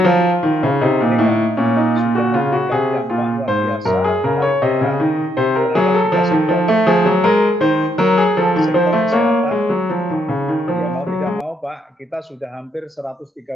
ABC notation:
X:1
M:3/4
L:1/16
Q:1/4=79
K:Dbmix
V:1 name="Grand piano"
F4 E4 D E F G | F G A2 F2 =c2 B A B d | e4 =c B A =A4- A | [K:Bbm] A2 B2 c2 B A =A2 c2 |
d8- d2 z2 |]
V:2 name="Grand piano" clef=bass
F,2 E, D, =C, B,, =A,,2 B,,4 | D,2 =C,2 B,,2 A,,2 G,,2 D,2 | =C, D, E,2 C,2 G,2 F, E, F, =A, | [K:Bbm] F, G, A,2 E,2 G,2 F, E, F, =A, |
B,2 A, G, F, E, D, E, F,2 G, A, |]